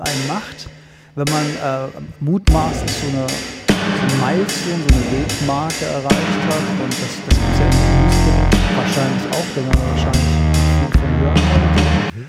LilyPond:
<<
  \new Staff \with { instrumentName = "Fingered electric bass" } { \clef bass \time 6/8 \key ees \lydian \tempo 4. = 50 r2. | r2. | r2. | f,,2 r4 |
ees,8 ees,4 ees,4. | }
  \new DrumStaff \with { instrumentName = "Drums" } \drummode { \time 6/8 hh4. hh4. | <hh bd>8 hh8 hh8 <hh sn>8 hh8 hh8 | <hh bd>8 hh8 hh8 <hh sn>8 hh8 hh8 | <hh bd>8 hh8 hh8 <hh sn>8 hh8 hh8 |
<hh bd>8 hh8 hh8 bd8 sn16 toml16 sn8 | }
>>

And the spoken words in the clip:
einem macht, wenn man äh, mutmaßlich so eine so ein Milestone, so eine Wegmarke erreicht hat. Und das, das gibt es ja im Musikerleben wahrscheinlich auch. Da werden wir wahrscheinlich noch viel von hören heute.